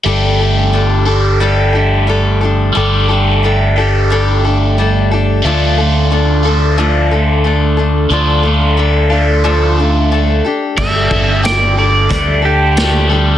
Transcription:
<<
  \new Staff \with { instrumentName = "Pedal steel guitar" } { \time 4/4 \key g \dorian \tempo 4 = 90 r1 | r1 | r1 | r1 |
e''4 d''8 d''4 g'4 r8 | }
  \new Staff \with { instrumentName = "Steel-string acoustic guitar" } { \time 4/4 \key g \dorian <g d' g' a'>8 <d' g' a'>8 <g d' g' a'>8 <d' g' a'>8 <g d' g' a'>8 <d' g' a'>8 <g d' g' a'>8 <d' g' a'>8 | <g d' g' a'>8 <d' g' a'>8 <g d' g' a'>8 <d' g' a'>8 <g d' g' a'>8 <d' g' a'>8 <g d' g' a'>8 <d' g' a'>8 | <d f a d' a'>8 <a d' a'>8 <a d' a'>8 <a d' a'>8 <d f a d' a'>8 <a d' a'>8 <a d' a'>8 <a d' a'>8 | <d f a d' a'>8 <a d' a'>8 <a d' a'>8 <a d' a'>8 <d f a d' a'>8 <a d' a'>8 <a d' a'>8 <d' g' a'>8 |
<g a d' g' a'>8 <d' g' a'>8 <a d' g' a'>8 <d' g' a'>8 <g a d' g' a'>8 <d' g' a'>8 <a d' g' a'>8 <d' g' a'>8 | }
  \new Staff \with { instrumentName = "Overdriven electric guitar" } { \time 4/4 \key g \dorian <g a d' g'>4. <g a d' g'>2~ <g a d' g'>8 | <g a d' g'>4. <g a d' g'>2~ <g a d' g'>8 | <d a d' f'>4. <d a d' f'>2~ <d a d' f'>8 | <d a d' f'>4. <d a d' f'>2 r8 |
g8 a8 g'8 d'8 a8 d'8 a8 g8 | }
  \new Staff \with { instrumentName = "Fingered electric bass" } { \clef bass \time 4/4 \key g \dorian g,,1 | g,,1 | d,1 | d,2.~ d,8 r8 |
g,,8 g,,4. d,2 | }
  \new DrumStaff \with { instrumentName = "Drums" } \drummode { \time 4/4 r4 r4 r4 r4 | r4 r4 r4 r4 | r4 r4 r4 r4 | r4 r4 r4 r4 |
<cymc bd>8 bd8 <hh sn>4 <hh bd>4 <hh sn>4 | }
>>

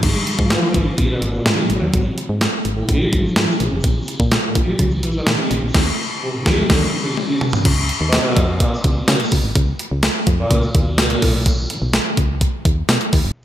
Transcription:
<<
  \new Staff \with { instrumentName = "FM bass" } { \clef bass \time 4/4 \key des \lydian \tempo 4 = 126 aes,,8 r16 aes,8 r16 aes,,8 bes,,8 aes,,8 aes,16 r16 aes,,16 ees,16 | aes,,8 r16 aes,8 r16 aes,,8 bes,,8 aes,,8 aes,16 r16 bes,,16 f,,16 | bes,,8 r16 bes,8 r16 bes,,8 des,8 bes,,8 bes,16 r16 bes,,16 bes,,16 | ees,8 r4 ees,8 ees,8 r4. |
des,8. ees,8 r16 f,8. r16 des,8 des16 r16 des,16 aes,,16 | des,8 r16 des,8 r16 f,8 des,8 ees,8 des,8 b,,8~ | b,,8. b,,8 r16 des,8. r16 dis,8 b,16 r16 dis,16 fis,,16 | }
  \new DrumStaff \with { instrumentName = "Drums" } \drummode { \time 4/4 <cymc hh bd>8 hh16 bd16 <hh sn>8 <hh bd>8 <hh bd>8 hh8 <hh sn>8 hh8 | <hh bd>8 hh8 <hh sn>8 hh8 <hh bd>8 <hh bd>8 <hh sn>8 hh8 | <hh bd>8 hh16 bd16 <hh sn>8 <hh bd>8 <hh bd>8 hh8 <hh sn>8 hh8 | <cymc bd sn>4 r8 <bd sn>8 <cymc bd sn>4 tommh8 toml16 tomfh16 |
<cymc hh bd>8 hh8 <hh sn tamb>8 <hh bd>8 <hh bd>8 <hh bd>8 <hh sn tamb>16 hh16 <hho bd>8 | <hh bd>8 hh8 <hh sn tamb>8 <hh bd>8 <hh bd>8 <hh bd>8 <hh sn tamb>16 hh16 <hho bd>8 | <hh bd>8 hh8 <hh sn tamb>8 <hh bd>8 <hh bd>8 <hh bd>8 <hh sn tamb>16 hh16 <hho bd>8 | }
>>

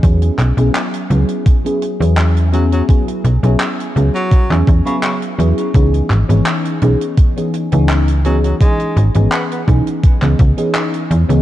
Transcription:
<<
  \new Staff \with { instrumentName = "FM electric piano" } { \time 4/4 \key e \major \tempo 4 = 84 <fis b cis' e' gis'>8. <fis b cis' e' gis'>8. <fis b cis' e' gis'>8. <fis b cis' e' gis'>8 <fis b cis' e' gis'>8. <fis b cis' e' gis'>8 | <fis b cis' e' gis'>8. <fis b cis' e' gis'>8. <fis b cis' e' gis'>8. <fis b cis' e' gis'>8 <fis b cis' e' gis'>8. <fis b cis' e' gis'>8 | <e b cis' dis' gis'>8. <e b cis' dis' gis'>8. <e b cis' dis' gis'>8. <e b cis' dis' gis'>8 <e b cis' dis' gis'>8. <e b cis' dis' gis'>8 | <e b cis' dis' gis'>8. <e b cis' dis' gis'>8. <e b cis' dis' gis'>8. <e b cis' dis' gis'>8 <e b cis' dis' gis'>4 <e b cis' dis' gis'>16 | }
  \new Staff \with { instrumentName = "Tenor saxophone" } { \clef bass \time 4/4 \key e \major r2. r8 fis16 fis16 | r4. r16 fis8 r8 cis16 cis16 r8. | r2. r8 fis16 fis16 | gis8 r8 b16 b16 r2 r8 | }
  \new Staff \with { instrumentName = "FM bass" } { \clef bass \time 4/4 \key e \major e,8 b,,16 b,,16 r8 cis,16 r4 e,4~ e,16 | r8 b,,16 b,,16 r8 cis,16 r8 e,16 e,16 r8. e,16 r16 | cis,8 gis,,16 gis,,16 r8 b,,16 r4 cis,4~ cis,16 | r8 gis,,16 gis,,16 r8 b,,16 r8 cis,16 cis,16 r8. e,16 cis,16 | }
  \new DrumStaff \with { instrumentName = "Drums" } \drummode { \time 4/4 <hh bd>16 hh16 <hc hh>16 hh16 <hc hh>16 hh16 hh16 hh16 <hh bd>16 hh16 hh16 hh16 <hc hh>16 hh16 hh16 hh16 | <hh bd>16 hh16 hh16 hh16 <hc hh>16 hh16 hh16 hh16 <hh bd>16 <hc hh>16 <hh bd>16 hh16 <hc hh>16 hh16 hh16 hh16 | <hh bd>16 hh16 <hc hh>16 hh16 <hc hh>16 hh16 hh16 hh16 <hh bd>16 hh16 hh16 hh16 <hc hh>16 hh16 hh16 hh16 | <hh bd>16 hh16 hh16 hh16 <hc hh>16 hh16 <hh bd>16 hh16 <hh bd>16 <hc hh>16 <hh bd>16 hh16 <hc hh>16 hh16 hh16 hh16 | }
>>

